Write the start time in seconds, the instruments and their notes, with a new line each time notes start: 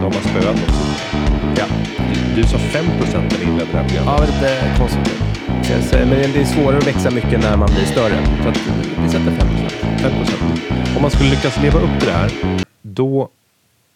0.11 snare
0.25 picked electric bass A1, snare
0.40 snare
0.55 snare
0.68 picked electric bass D2, kick, crash
0.98 ride
1.13 picked electric bass D2
1.27 kick, ride
1.43 picked electric bass D2
1.56 snare, ride
1.70 picked electric bass A1
1.85 ride
1.99 picked electric bass B1
2.14 ride
2.43 picked electric bass A1, kick, ride
2.73 ride
2.87 picked electric bass A1
3.01 ride
3.16 picked electric bass A1
3.30 snare, ride
3.45 picked electric bass E2
3.60 ride
3.74 picked electric bass C2
3.89 ride
4.18 picked electric bass C#2, kick, crash
4.48 ride
4.61 picked electric bass C#2
4.76 kick, ride
4.92 picked electric bass C#2
5.05 snare, ride
5.21 picked electric bass G#1
5.34 ride
5.49 picked electric bass B1
5.64 ride
5.93 picked electric bass B1, kick, ride
6.23 ride
6.36 picked electric bass B1
6.52 ride
6.66 picked electric bass B1
6.81 snare, ride
6.95 picked electric bass F#2
7.10 ride
7.24 picked electric bass C#2
7.40 snare
7.54 floor tom
7.68 picked electric bass D2, kick, crash
7.97 ride
8.11 picked electric bass D2
8.25 kick, ride
8.39 picked electric bass D2
8.54 snare, ride
8.69 picked electric bass A1
8.83 ride
8.98 picked electric bass E2
9.11 ride
9.40 picked electric bass A1, kick, ride
9.69 ride
9.83 picked electric bass A1
9.98 ride
10.12 picked electric bass A1
10.27 snare, ride
10.41 picked electric bass E2
10.56 ride
10.70 picked electric bass B1
10.85 ride
11.14 picked electric bass C#2, kick, crash
11.43 ride
11.57 picked electric bass C#2
11.71 kick, ride
11.86 picked electric bass C#2
12.00 snare, ride
12.15 picked electric bass G#1
12.29 ride
12.43 picked electric bass F#2
12.58 ride